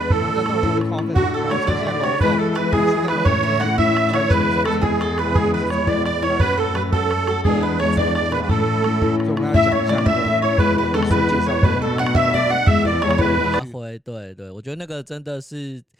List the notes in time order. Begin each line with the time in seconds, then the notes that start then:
Already playing: E2 G#3 B3 D4 B4
0.10 A2 E3 A3 C#4 E4 A4, bodhran
0.46 E3 A3 C#4 E4, bodhran
0.63 A2 E3 A3 C#4 E4, bodhran
0.81 bodhran
0.98 A3 C#4 E4, bodhran
1.15 D2 A2 D3 A3 D4 F#4, bodhran
1.33 A4
1.50 D3 A3 D4 C#5, bodhran
1.54 F#4
1.67 D2 A2 D3 A3 D4 F#4 D5, bodhran
1.79 E5
1.86 D5 E5, bodhran
1.91 D5
2.03 D3 A3 D4 F#4 C#5, bodhran
2.20 E3 G#3 B3 E4 B4, bodhran
2.38 A4
2.55 E3 G#3 B3 B4, bodhran
2.59 E4
2.72 E3 G#3 B3 E4 G#4, bodhran
3.08 G#3 B3 E4 B4, bodhran
3.19 B4
3.25 A2 E3 A3 C#4 E4 C#5, bodhran
3.43 E5
3.60 E3 A3 C#4 E4 F#5, bodhran
3.77 A2 E3 A3 C#4 E4 E5, bodhran
3.97 bodhran
4.09 E4 C#5 D5
4.13 A3 C#4 C#5, bodhran
4.28 E2 E3 G#3 B3 B4, bodhran
4.33 E4
4.64 E3 G#3 B3 A4, bodhran
4.68 E4
4.82 E3 G#3 B3 E4 G#4, bodhran
4.94 G#4
5.01 A4, bodhran
5.07 G#4
5.17 G#3 B3 E4 B4, bodhran
5.34 E3 G#3 B3 E4 G#4 B4, bodhran
5.40 G#4
5.53 B4
5.70 E3 G#3 B3 E4 C#5, bodhran
5.87 E3 G#3 B3 E4 D5, bodhran
6.05 D5, bodhran
6.22 G#3 B3 E4 C#5, bodhran
6.39 F#2 F#3 A3 C#4 F#4 B4, bodhran
6.57 A4
6.75 F#3 A3 C#4 F#4 B4, bodhran
6.92 F#3 A3 C#4 F#4 A4, bodhran
7.09 B4, bodhran
7.14 A4
7.26 C#4 F#4 G#4 A4, bodhran
7.30 A3 A4
7.44 E2 E3 G#3 B3 D4 G#4, bodhran
7.63 B4
7.79 E3 G#3 B3 D4 C#5, bodhran
7.96 E3 G#3 B3 D4 D5, bodhran
8.14 D5, bodhran
8.31 G#3 B3 D4 B4, bodhran
8.42 B4
8.48 A2 E3 A3 C#4 E4 A4 B4, bodhran
8.84 E3 A3 C#4 E4, bodhran
9.01 A2 E3 A3 C#4 E4, bodhran
9.20 bodhran
9.36 A3 C#4 E4, bodhran
9.53 A2 E3 A3 C#4 E4 E5, bodhran
9.71 A3 C#4 E4 C#5, bodhran
9.88 E3 A3 C#4 E4 D5, bodhran
9.98 bodhran
10.05 A2 E3 A3 C#4 E4 E5, bodhran
10.24 E3 A3 C#4 E4, bodhran
10.41 A3 C#4 E4 C#5
10.58 E2 E3 G#3 B3 E4 B4, bodhran
10.76 G#3 B3 E4 B4, bodhran
10.93 E3 G#3 B3 E4 A4, bodhran
11.03 bodhran
11.10 E3 G#3 B3 E4 B4, bodhran
11.29 E3 G#3 B3 E4, bodhran
11.46 G#3 B3 E4 C#5
11.62 B2 F#3 A3 B3 D4 B4, bodhran
11.81 A3 B3 D4 A4, bodhran
11.97 F#3 A3 B3 D4 F#5, bodhran
12.06 bodhran
12.14 B2 F#3 A3 B3 D4 E5, bodhran
12.33 F#3 A3 B3 D4 D5, bodhran
12.49 A3 B3 D4 F#5
12.66 E2 E3 G#3 B3 E4 E5 F#5, bodhran
12.71 E5
12.84 G#3 B3 E4 D5, bodhran
13.01 E3 G#3 B3 E4 C#5, bodhran
13.11 bodhran
13.18 E3 G#3 B3 E4 B4, bodhran
13.36 E3 G#3 B3 E4, bodhran
13.54 B3 E4 D5, bodhran